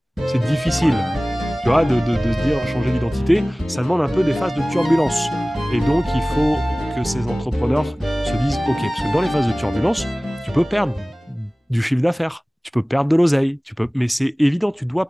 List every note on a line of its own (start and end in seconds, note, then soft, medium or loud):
0.17 0.56 F1 medium
0.17 0.35 F3 medium
0.17 0.36 C4 medium
0.17 0.36 D#4 medium
0.17 0.36 A4 medium
0.17 0.41 A4 medium
0.17 0.42 C5 medium
0.41 0.52 F3 medium
0.41 0.52 C4 medium
0.41 0.53 D#4 medium
0.41 0.53 A4 medium
0.41 0.64 C5 medium
0.41 0.69 D#5 medium
0.65 1.05 C2 medium
0.65 0.79 F3 medium
0.65 0.80 C4 medium
0.65 0.80 D#4 medium
0.65 0.79 A4 medium
0.65 0.81 C5 medium
0.65 0.84 F5 medium
0.80 0.89 C4 soft
0.80 0.90 D#4 soft
0.80 0.90 A4 soft
0.80 0.91 F5 medium
0.80 0.94 A5 medium
0.90 1.01 F3 medium
0.90 1.01 C4 medium
0.90 1.01 D#4 medium
0.90 1.01 A4 medium
0.90 1.15 D#5 medium
0.90 1.16 G5 medium
1.13 1.54 A#1 medium
1.13 1.33 F3 medium
1.13 1.33 G#3 medium
1.13 1.34 D4 medium
1.13 1.34 F4 medium
1.13 1.34 A#4 medium
1.13 1.60 D5 medium
1.18 1.69 F5 loud
1.39 1.50 F3 medium
1.39 1.50 G#3 medium
1.39 1.50 D4 medium
1.39 1.50 F4 medium
1.39 1.51 A#4 medium
1.63 2.03 F1 medium
1.63 1.78 F3 medium
1.63 1.78 G#3 medium
1.63 1.78 D4 medium
1.63 1.78 F4 medium
1.63 1.76 A#4 medium
1.63 1.89 F5 medium
1.63 1.93 G#5 medium
1.77 1.88 D4 soft
1.77 1.88 F4 soft
1.77 1.88 A#4 medium
1.88 1.99 F3 medium
1.88 1.99 G#3 medium
1.88 1.99 D4 medium
1.88 1.99 F4 medium
1.88 1.99 A#4 medium
1.88 2.13 D5 medium
1.88 2.17 F5 medium
2.13 2.52 F1 medium
2.13 2.31 F3 medium
2.13 2.31 C4 medium
2.13 2.31 D#4 medium
2.13 2.32 A4 medium
2.13 3.11 C5 medium
2.13 3.12 D#5 medium
2.38 2.48 F3 medium
2.38 2.48 C4 medium
2.38 2.48 D#4 medium
2.38 2.48 A4 medium
2.61 3.01 C2 medium
2.61 2.75 F3 medium
2.61 2.76 C4 medium
2.61 2.76 D#4 medium
2.61 2.75 A4 medium
2.77 2.86 C4 soft
2.77 2.86 D#4 medium
2.77 2.86 A4 medium
2.87 2.97 F3 medium
2.87 2.97 C4 medium
2.87 2.97 D#4 medium
2.87 2.97 A4 medium
3.10 3.49 C2 medium
3.10 3.29 C3 medium
3.10 3.29 G3 medium
3.10 3.29 A#3 medium
3.10 3.30 D#4 medium
3.10 3.30 G4 medium
3.35 3.46 C3 medium
3.35 3.46 G3 medium
3.35 3.46 A#3 medium
3.35 3.46 D#4 medium
3.35 3.46 G4 medium
3.59 3.99 F2 medium
3.59 3.73 F3 medium
3.59 3.73 C4 medium
3.59 3.73 D#4 medium
3.59 3.72 A4 medium
3.74 3.83 C4 soft
3.74 3.83 D#4 medium
3.74 3.83 A4 soft
3.83 3.94 F3 medium
3.83 3.94 C4 medium
3.83 3.94 D#4 medium
3.83 3.95 A4 medium
4.02 4.08 A4 medium
4.02 4.13 C#5 medium
4.07 4.47 A#1 medium
4.07 4.26 F3 medium
4.07 4.27 G#3 medium
4.07 4.27 D4 medium
4.07 4.27 F4 medium
4.07 4.27 A#4 medium
4.07 4.34 A#4 medium
4.12 4.38 D5 medium
4.32 4.43 F3 medium
4.32 4.43 G#3 medium
4.32 4.43 D4 medium
4.32 4.44 F4 medium
4.32 4.44 A#4 medium
4.32 4.58 D5 medium
4.32 4.59 F5 medium
4.57 4.97 F1 medium
4.57 4.71 F3 medium
4.57 4.71 G#3 medium
4.57 4.72 D4 medium
4.57 4.71 F4 medium
4.57 4.70 A#4 medium
4.57 4.72 F5 medium
4.57 4.72 G#5 medium
4.71 4.81 D4 soft
4.71 4.82 F4 soft
4.71 4.82 A#4 soft
4.71 4.82 G#5 medium
4.71 4.87 C6 medium
4.82 4.92 F3 medium
4.82 4.92 G#3 medium
4.82 4.93 D4 medium
4.82 4.93 F4 medium
4.82 4.93 A#4 medium
4.82 5.06 F5 medium
4.82 5.10 A#5 medium
5.06 5.46 A#1 medium
5.06 5.25 F3 medium
5.06 5.25 G#3 medium
5.06 5.25 D4 medium
5.06 5.25 F4 medium
5.06 5.26 A#4 medium
5.06 5.56 F5 medium
5.06 5.57 G#5 loud
5.31 5.42 F3 medium
5.31 5.42 G#3 medium
5.31 5.42 D4 medium
5.31 5.42 F4 medium
5.31 5.42 A#4 medium
5.55 5.76 G#1 medium
5.55 5.69 F3 medium
5.55 5.69 G#3 medium
5.55 5.69 D4 medium
5.55 5.69 F4 medium
5.55 5.68 A#4 medium
5.55 5.79 G#5 medium
5.55 5.79 C6 medium
5.69 5.80 D4 soft
5.69 5.80 F4 soft
5.69 5.80 A#4 medium
5.80 6.01 G1 medium
5.80 5.91 F3 medium
5.80 5.91 G#3 medium
5.80 5.91 D4 medium
5.80 5.91 F4 medium
5.80 5.91 A#4 medium
5.80 6.04 F5 medium
5.80 6.04 A#5 medium
6.05 6.44 F1 medium
6.05 6.24 F3 medium
6.05 6.24 C4 medium
6.05 6.24 D#4 medium
6.05 6.24 A4 medium
6.05 7.00 F5 medium
6.05 7.00 A5 medium
6.31 6.41 F3 medium
6.31 6.41 C4 medium
6.31 6.41 D#4 medium
6.31 6.41 A4 medium
6.54 6.75 C2 medium
6.54 6.69 F3 medium
6.54 6.69 C4 medium
6.54 6.69 D#4 medium
6.54 6.68 A4 medium
6.69 6.80 C4 soft
6.69 6.79 D#4 soft
6.69 6.79 A4 medium
6.78 6.99 A#1 medium
6.78 6.90 F3 medium
6.78 6.90 C4 medium
6.78 6.90 D#4 medium
6.78 6.90 A4 medium
7.02 7.42 A1 medium
7.02 7.22 D#3 medium
7.02 7.22 G3 medium
7.02 7.22 C4 medium
7.02 7.22 G4 medium
7.02 7.22 A4 medium
7.28 7.38 D#3 medium
7.28 7.38 G3 medium
7.28 7.39 C4 medium
7.28 7.39 G4 medium
7.28 7.39 A4 medium
7.51 7.91 D2 medium
7.51 7.66 D3 medium
7.51 7.66 A3 medium
7.51 7.66 C4 medium
7.51 7.65 F#4 medium
7.51 7.64 A4 medium
7.65 7.75 C4 soft
7.65 7.75 F#4 soft
7.65 7.76 A4 medium
7.75 7.86 D3 medium
7.75 7.87 A3 medium
7.75 7.87 C4 medium
7.75 7.87 F#4 medium
7.75 7.87 A4 medium
8.00 8.40 G1 medium
8.00 8.19 D3 medium
8.00 8.19 F3 medium
8.00 8.20 A#3 medium
8.00 8.20 D4 medium
8.00 8.20 G4 medium
8.00 8.25 A#4 medium
8.00 8.29 D5 medium
8.25 8.36 D3 medium
8.25 8.36 F3 medium
8.25 8.36 A#3 medium
8.25 8.36 D4 medium
8.25 8.37 G4 medium
8.25 8.51 D5 medium
8.25 8.54 F5 medium
8.49 8.89 D2 medium
8.49 8.64 D3 medium
8.49 8.64 F3 medium
8.49 8.64 A#3 medium
8.49 8.64 D4 medium
8.49 8.63 G4 medium
8.53 8.66 D5 medium
8.53 8.68 G5 medium
8.64 8.74 A#3 soft
8.64 8.74 D4 soft
8.64 8.74 G4 medium
8.64 9.00 G5 medium
8.64 9.02 A#5 loud
8.74 8.85 D3 medium
8.74 8.85 F3 medium
8.74 8.86 A#3 medium
8.74 8.86 D4 medium
8.74 8.86 G4 medium
8.98 9.38 G1 medium
8.98 9.17 D3 medium
8.98 9.18 F3 medium
8.98 9.18 A#3 medium
8.98 9.18 D4 medium
8.98 9.18 G4 medium
8.98 9.25 F5 medium
8.98 9.27 A5 loud
9.24 9.34 D3 medium
9.24 9.34 F3 medium
9.24 9.35 A#3 medium
9.24 9.35 D4 medium
9.24 9.35 G4 medium
9.24 9.47 D5 medium
9.24 9.53 G5 medium
9.47 9.87 D2 medium
9.47 9.62 D3 medium
9.47 9.62 F3 medium
9.47 9.62 A#3 medium
9.47 9.63 D4 medium
9.47 9.61 G4 medium
9.47 9.73 D5 medium
9.47 9.76 F5 medium
9.63 9.73 A#3 soft
9.63 9.74 D4 medium
9.63 9.73 G4 medium
9.73 9.84 D3 medium
9.73 9.84 F3 medium
9.73 9.84 A#3 medium
9.73 9.85 D4 medium
9.73 9.85 G4 medium
9.73 9.98 A#4 medium
9.73 9.99 D5 medium
9.97 10.37 C2 medium
9.97 10.16 C3 medium
9.97 10.16 G3 medium
9.97 10.17 A#3 medium
9.97 10.17 E4 medium
9.97 10.17 G4 medium
9.97 10.21 C5 medium
9.97 10.22 E5 medium
10.22 10.33 C3 medium
10.22 10.33 G3 medium
10.22 10.33 A#3 medium
10.22 10.34 E4 medium
10.22 10.33 G4 medium
10.22 10.46 C5 medium
10.22 10.50 E5 medium
10.47 10.86 G1 medium
10.47 10.61 C3 medium
10.47 10.61 G3 medium
10.47 10.61 A#3 medium
10.47 10.60 E4 medium
10.47 10.59 G4 medium
10.47 10.72 A#4 medium
10.47 10.76 D5 medium
10.60 10.70 A#3 soft
10.60 10.71 E4 medium
10.60 10.71 G4 medium
10.70 10.82 C3 medium
10.70 10.82 G3 medium
10.70 10.82 A#3 medium
10.70 10.82 E4 medium
10.70 10.82 G4 medium
10.70 10.97 G4 medium
10.70 10.99 C5 medium
10.95 11.35 F2 medium
10.95 11.14 F3 medium
10.95 11.14 C4 medium
10.95 11.15 D#4 medium
10.95 11.15 A4 medium
10.95 11.09 C5 medium
10.95 11.14 D#5 medium
11.11 11.33 C5 medium
11.11 11.36 F5 medium
11.21 11.31 F3 medium
11.21 11.31 C4 medium
11.21 11.32 D#4 medium
11.21 11.32 A4 medium
11.34 11.80 C5 medium
11.34 11.82 E5 medium
11.44 11.84 C2 medium
11.44 11.59 C3 medium
11.44 11.59 G3 medium
11.44 11.59 A#3 medium
11.44 11.59 E4 medium
11.44 11.57 G4 medium
11.59 11.69 A#3 soft
11.59 11.69 E4 soft
11.59 11.69 G4 medium
11.69 11.80 C3 medium
11.69 11.80 G3 medium
11.69 11.80 A#3 medium
11.69 11.81 E4 medium
11.69 11.81 G4 medium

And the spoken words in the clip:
C'est difficile. Tu vois, de, se dire changer d'identité, ça demande un peu des phases de turbulence. Et donc, il faut que ces entrepreneurs se disent OK, parce que dans les phases de turbulence, tu peux perdre du chiffre d'affaires, tu peux perdre de l'oseille, tu peux, mais c'est évident, tu dois